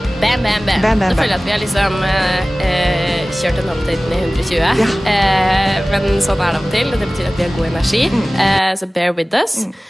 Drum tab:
HH |o-o-o-o-o-o-----|o-o-o-o-o-o-o-o-|o-o-o-o-o-o-o-o-|o-o-o-o-o-o-o-o-|
SD |----o-------o-oo|----o-------o---|----o-------o---|----o-------o---|
BD |o--o--o-o-o-----|o--o--o-o-o-----|o--o--o-o-o-----|o--o--o-o-o-----|

HH |o-o-o-o---------|
SD |----o---oooooooo|
BD |o--o--o-o-------|